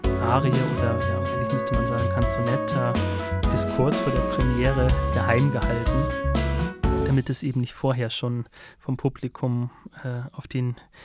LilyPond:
<<
  \new Staff \with { instrumentName = "Flugelhorn" } { \time 7/4 \key fis \dorian \tempo 4 = 123 cis''4 b'8 cis''1~ cis''8 b'4 | e''4 cis''4 b'8 gis'8 cis''4 b'4 cis''4 b'4 | a'8 r1. r8 | }
  \new Staff \with { instrumentName = "Grand piano" } { \time 7/4 \key fis \dorian b4 e'8 dis'8 cis'8 cis'8 b8 cis'4 e'8 dis'8 cis'8 dis'8 e'8 | b4 e'8 dis'8 cis'8 cis'8 b8 cis'4 e'8 dis'8 cis'8 e'8 fis'8 | fis'8 r1. r8 | }
  \new Staff \with { instrumentName = "Tine electric piano" } { \time 7/4 \key fis \dorian <a cis' fis' e''>1.~ <a cis' fis' e''>4 | <gis b e' gis'>1.~ <gis b e' gis'>4 | <a cis' fis' a'>8 r1. r8 | }
  \new Staff \with { instrumentName = "Fretless electric bass" } { \clef bass \time 7/4 \key fis \dorian fis,8. dis8. fis,8 fis,8 r16 a,8 r16 a,8 fis,8. a,8. fis8 fis,8 r16 fis,16 | fis,8 r16 fis8 r16 fis8 b,,8 r16 cis,8. fis,8 gis,8 gis,16 r16 b,,8 r16 cis,8. fis16 r16 | fis,,8 r1. r8 | }
  \new DrumStaff \with { instrumentName = "Drums" } \drummode { \time 7/4 <hh bd>8 hh8 <hh sn>8 hh8 hh8 <hh sn>8 hh8 <hh bd>8 <hh sn>8 <hh bd>8 <hh sn>8 <hh sn>8 <hh sn>8 hh8 | <hh bd>8 <hh sn>8 <hh sn>8 <hh bd>8 <hh bd>8 <hh bd>8 <hh bd>8 hh8 <hh sn>8 <hh bd>8 <hh bd>8 hh8 <hh sn>8 <hh sn>8 | <hho bd tomfh>4 r4 r4 r4 r4 r4 r4 | }
>>